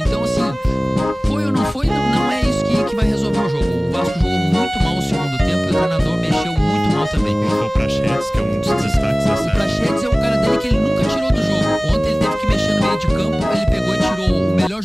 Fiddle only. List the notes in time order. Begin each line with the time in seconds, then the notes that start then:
0.07 C#5
0.52 C5
1.88 G#4
2.32 D#5
2.45 C#5
2.88 A#4
3.94 C#5
4.08 F5
4.20 F#5
4.53 F#5
5.12 F5
5.40 D#5
5.73 C#5
5.99 D#5
6.31 F#5
6.57 G#4
7.03 D#5
7.19 C5
7.78 C#5
8.11 C5
8.38 C#5
8.71 F5
8.97 E5
9.56 D#5
9.88 C#5
10.14 E5
10.46 B4
10.74 C#5
11.06 E5
11.33 D#5
11.93 C#5
12.24 C5
12.52 D#5
12.82 C5
13.10 C#5
13.33 F#5
13.41 E5
13.63 E5
13.72 D#5
14.22 D#5
14.30 C#5
14.63 B4